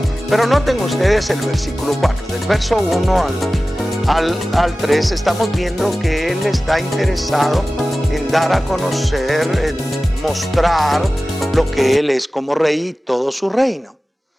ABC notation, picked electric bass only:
X:1
M:4/4
L:1/16
Q:1/4=120
K:C#dor
V:1 name="Picked electric bass" clef=bass
C,, z C, C, C,, z C, C, C,, z C, C, C,,2 C, C, | F,,, z F,, F,, F,,, z F,, F,, F,,, z F,, F,, F,,, z G,, G,, | G,,, z G,, G,, G,,, z G,, G,, G,,, z G,, G,, G,,, z G,, G,, | C,, z C, C, C,, z C, C, C,, z C, C, C,, z C, C, |
C,, z C, C, C,, z C, C, C,, z C, C, C,, z C, C, | F,,, z F,, F,, F,,, z F,, F,, F,,, z F,, F,, F,,, z G,, G,, |]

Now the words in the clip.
Pero noten ustedes el versículo 4, del verso 1 al, al, 3, estamos viendo que él está interesado en dar a conocer, en mostrar lo que él es como rey y todo su reino.